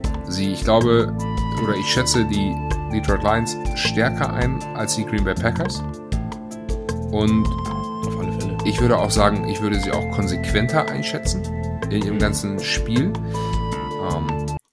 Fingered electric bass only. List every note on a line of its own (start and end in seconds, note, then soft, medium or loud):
0.04 0.19 D2 loud
0.81 1.57 A1 medium
1.57 1.71 C2 medium
1.95 3.39 D2 medium
3.85 4.53 A1 medium
5.37 5.57 F2 medium
5.56 5.70 C2 medium
5.75 5.89 D2 medium
6.12 6.27 A1 medium
6.89 7.65 E1 medium
7.65 7.79 G1 loud
8.03 9.47 A1 loud
9.93 10.61 E1 medium
11.25 11.75 E1 loud
11.82 12.11 A1 medium
12.20 12.34 D2 loud
12.96 13.72 A1 medium
13.72 13.86 C2 medium
14.10 14.57 D2 loud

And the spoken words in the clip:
sie, ich glaube, oder ich schätze die Detroit Lions stärker ein als die Green Bay Packers. Und auf alle Fälle. Ich würde auch sagen, ich würde sie auch konsequenter einschätzen in ihrem mhm. ganzen Spiel. Ähm,